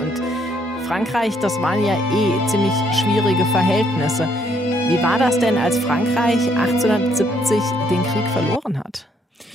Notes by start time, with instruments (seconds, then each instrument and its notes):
Already playing: cello E2, violin B3 E5, viola G#4
0.21 violin E4, viola C5
0.50 violin G#4
0.76 violin E4, viola B4
1.03 violin B3
1.29 cello A2, viola C4, violin A4 C5
1.83 violin D5
2.39 violin E5
2.96 viola C4, violin A5
3.99 violin F5
4.47 cello G#2, viola B3, violin B4 E5
4.72 violin G#5
4.98 violin F5
5.21 violin E5
5.46 violin D5
5.87 violin F5
5.91 violin B4 E5
6.63 violin F5
6.87 violin E5
7.11 violin D5
7.32 cello A2, viola C4, violin A4 C5
7.80 violin D5
8.05 violin F5
8.28 violin E5
8.51 violin G5